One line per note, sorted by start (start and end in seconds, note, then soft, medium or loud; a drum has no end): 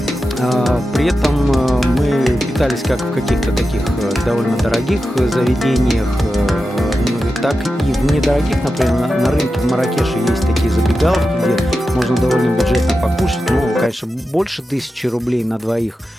0.00 8.82 C#3 medium
0.00 13.86 C4 medium
0.00 8.82 D#4 medium
0.00 13.86 F4 medium
0.00 8.82 G#4 medium
0.08 0.14 F3 medium
0.08 snare loud
0.08 closed hi-hat medium
0.22 0.29 G#3 medium
0.22 kick loud
0.37 0.43 A#3 medium
0.37 closed hi-hat soft
0.52 0.62 G#3 medium
0.52 closed hi-hat medium
0.66 0.77 F3 loud
0.66 kick loud
0.66 closed hi-hat medium
0.81 0.95 G#3 medium
0.95 1.09 A#3 loud
0.95 kick loud
0.95 closed hi-hat medium
1.10 1.63 A#1 medium
1.10 1.24 G#3 medium
1.10 closed hi-hat medium
1.24 1.31 F3 medium
1.24 kick loud
1.24 snare loud
1.24 closed hi-hat medium
1.39 1.45 G#3 medium
1.54 1.60 A#3 medium
1.54 kick loud
1.54 closed hi-hat soft
1.68 1.80 A#1 loud
1.68 1.79 G#3 medium
1.68 closed hi-hat medium
1.83 1.94 A#1 medium
1.83 1.93 F3 loud
1.83 finger snap medium
1.83 closed hi-hat medium
1.97 2.11 G#3 medium
1.97 kick loud
2.12 2.26 A#3 loud
2.26 2.38 A#1 medium
2.26 2.40 G#3 medium
2.26 finger snap medium
2.26 kick loud
2.26 closed hi-hat medium
2.41 2.47 F3 medium
2.41 snare loud
2.41 closed hi-hat medium
2.55 2.62 G#3 medium
2.55 kick loud
2.70 2.76 A#3 medium
2.70 finger snap medium
2.70 closed hi-hat soft
2.85 2.95 G#3 medium
2.85 kick loud
2.85 closed hi-hat medium
2.99 3.10 F3 loud
2.99 closed hi-hat medium
3.14 3.28 G#3 medium
3.28 3.40 F1 loud
3.28 3.42 A#3 loud
3.28 kick loud
3.28 closed hi-hat medium
3.43 3.81 A#1 medium
3.43 3.57 G#3 medium
3.43 finger snap soft
3.43 closed hi-hat medium
3.57 3.64 F3 medium
3.57 kick loud
3.57 snare loud
3.57 closed hi-hat medium
3.72 3.78 G#3 medium
3.87 3.98 A#1 loud
3.87 3.93 A#3 medium
3.87 kick loud
3.87 closed hi-hat soft
4.01 4.12 G#3 medium
4.01 closed hi-hat soft
4.11 closed hi-hat soft
4.16 4.27 A#1 medium
4.16 4.26 F3 loud
4.16 finger snap medium
4.16 kick loud
4.16 closed hi-hat medium
4.20 closed hi-hat soft
4.30 4.44 G#3 medium
4.45 4.59 A#3 medium
4.59 4.71 A#1 medium
4.59 4.73 G#3 medium
4.59 kick loud
4.59 closed hi-hat medium
4.74 4.80 F3 medium
4.74 snare loud
4.74 closed hi-hat medium
4.88 4.95 G#3 medium
4.88 kick loud
5.03 5.09 A#3 medium
5.03 closed hi-hat soft
5.18 5.28 G#3 medium
5.18 kick loud
5.18 closed hi-hat soft
5.32 5.43 F3 loud
5.32 closed hi-hat medium
5.47 5.61 G#3 medium
5.47 kick loud
5.61 5.75 A#3 loud
5.61 closed hi-hat medium
5.76 6.29 A#1 medium
5.76 5.90 G#3 medium
5.76 closed hi-hat soft
5.90 5.97 F3 medium
5.90 kick loud
5.90 snare loud
5.90 closed hi-hat medium
6.05 6.11 G#3 medium
6.20 6.26 A#3 medium
6.20 kick loud
6.20 closed hi-hat soft
6.34 6.46 A#1 medium
6.34 6.44 G#3 medium
6.34 closed hi-hat medium
6.49 6.60 A#1 loud
6.49 6.59 F3 loud
6.49 finger snap medium
6.49 kick loud
6.49 closed hi-hat medium
6.78 6.92 A#3 medium
6.78 kick loud
6.92 7.04 A#1 medium
6.92 7.06 G#3 medium
6.92 finger snap medium
6.92 closed hi-hat medium
7.07 7.13 F3 medium
7.07 snare loud
7.07 closed hi-hat medium
7.21 7.28 G#3 medium
7.21 kick loud
7.36 7.42 A#3 medium
7.36 finger snap medium
7.36 closed hi-hat soft
7.51 7.61 G#3 medium
7.51 kick loud
7.51 closed hi-hat soft
7.65 7.76 F3 loud
7.65 closed hi-hat medium
7.80 kick loud
7.94 8.06 F1 medium
7.94 8.01 C#4 medium
7.94 closed hi-hat medium
8.09 8.48 A#1 medium
8.09 8.23 C4 medium
8.09 finger snap soft
8.09 kick loud
8.09 closed hi-hat soft
8.23 8.34 D#4 medium
8.23 snare loud
8.23 closed hi-hat medium
8.38 8.48 G#3 medium
8.52 8.64 A#1 loud
8.52 8.66 C#4 medium
8.52 kick loud
8.52 closed hi-hat soft
8.67 8.77 F3 medium
8.67 closed hi-hat soft
8.77 9.08 E5 loud
8.77 closed hi-hat soft
8.82 8.93 D2 loud
8.82 8.92 E3 loud
8.82 13.86 F3 medium
8.82 finger snap medium
8.82 closed hi-hat medium
8.86 kick loud
8.86 closed hi-hat soft
8.96 9.10 F3 medium
9.09 9.25 G3 medium
9.09 9.40 D5 medium
9.22 9.37 D2 medium
9.22 9.39 F3 medium
9.22 13.86 F4 medium
9.22 kick loud
9.22 closed hi-hat medium
9.38 9.46 E3 medium
9.38 9.84 B4 loud
9.38 snare loud
9.38 closed hi-hat medium
9.54 9.61 F3 medium
9.54 kick loud
9.62 13.86 G5 medium
9.69 9.75 G3 medium
9.69 closed hi-hat soft
9.82 9.94 F3 medium
9.82 9.87 A4 medium
9.82 closed hi-hat soft
9.97 10.09 E3 loud
9.97 10.81 G4 medium
9.97 kick loud
9.97 closed hi-hat medium
10.13 10.27 F3 medium
10.27 10.41 G3 medium
10.27 kick medium
10.27 closed hi-hat medium
10.42 10.95 D2 medium
10.42 10.52 C4 medium
10.42 closed hi-hat soft
10.56 10.63 E3 medium
10.56 kick loud
10.56 snare loud
10.56 closed hi-hat medium
10.71 10.77 F3 medium
10.86 10.92 G3 medium
10.86 kick loud
10.90 kick medium
10.95 kick medium
11.00 11.12 D2 medium
11.00 11.11 F3 medium
11.00 kick medium
11.00 closed hi-hat soft
11.05 kick soft
11.10 11.41 D5 loud
11.10 kick soft
11.15 11.26 D2 medium
11.15 11.25 E3 loud
11.15 finger snap medium
11.15 closed hi-hat medium
11.22 kick loud
11.29 11.43 F3 medium
11.42 11.58 G3 loud
11.42 11.70 C5 medium
11.58 11.70 D2 medium
11.58 11.72 F3 medium
11.58 finger snap medium
11.58 kick loud
11.58 closed hi-hat soft
11.71 11.79 E3 medium
11.71 12.26 G4 medium
11.71 snare loud
11.71 closed hi-hat medium
11.87 11.94 F3 medium
11.87 kick loud
12.02 12.08 G3 medium
12.02 finger snap medium
12.17 12.27 F3 medium
12.17 kick loud
12.17 closed hi-hat soft
12.30 12.42 E3 medium
12.30 12.58 A4 medium
12.30 closed hi-hat medium
12.46 12.60 F3 medium
12.59 12.72 A1 loud
12.59 12.74 G3 loud
12.59 12.87 C5 loud
12.59 kick loud
12.59 closed hi-hat medium
12.75 13.14 D2 medium
12.75 12.85 C4 medium
12.75 finger snap soft
12.75 closed hi-hat soft
12.77 closed hi-hat soft
12.80 closed hi-hat soft
12.82 closed hi-hat soft
12.85 closed hi-hat soft
12.87 12.96 E3 medium
12.87 13.29 F5 loud
12.87 kick loud
12.87 snare loud
12.87 closed hi-hat soft
12.90 closed hi-hat medium
13.04 13.10 F3 medium
13.19 13.30 D2 loud
13.19 13.25 G3 medium
13.19 kick loud
13.19 closed hi-hat soft
13.33 13.44 F3 medium
13.33 closed hi-hat soft
13.46 13.59 D2 loud
13.46 13.58 E3 loud
13.46 13.77 A4 loud
13.46 finger snap medium
13.46 kick loud
13.46 closed hi-hat medium
13.62 13.76 F3 medium
13.75 13.86 G3 loud
13.75 13.86 C5 loud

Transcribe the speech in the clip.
При этом мы питались как в каких-то таких довольно дорогих заведениях, так и в недорогих, например, на рынке в Маракеше есть такие забегаловки, где можно довольно бюджетно покушать, но, конечно, больше тысячи рублей на двоих